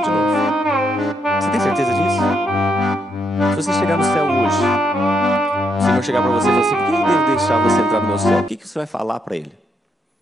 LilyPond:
<<
  \new Staff \with { instrumentName = "Cor anglais" } { \time 2/4 \tempo 4 = 99 ees'8 d'16 ees'16 c'8 r8 | d'16 d'16 g'16 f'8. ees'16 f'16 | g'4 r4 | d'16 d'16 g'8 f'16 ees'16 d'8 |
d'4. r8 | ees'16 ees'16 aes'8 g'16 f'16 ees'8 | ees'4. r8 | }
  \new Staff \with { instrumentName = "Accordion" } { \time 2/4 << { r8 <aes c' d'>16 r8. <aes c' d'>16 r16 | r8 <g b d'>16 r8. <g b d'>16 r16 | r8 <g b d'>16 r8. <g b d'>16 r16 | r8 <g b d'>16 r8. <g b f'>16 r16 |
r8 <g b d'>16 r8. <g b d'>16 r16 | r8 <g b f'>16 r8. <g b d'>16 r16 | r8 <g b f'>16 r8. <g b f'>16 r16 | } \\ { aes,4 aes,4 | g,4 g,4 | g,4 g,4 | g,4 g,4 |
g,4 g,4 | g,4 g,4 | g,4 g,4 | } >> }
>>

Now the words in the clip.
de novo. Você tem certeza disso? Se você chegar no céu hoje, o Senhor chegar para você e falar assim: por que eu devo deixar você entrar no meu céu? O que, que você vai falar para Ele?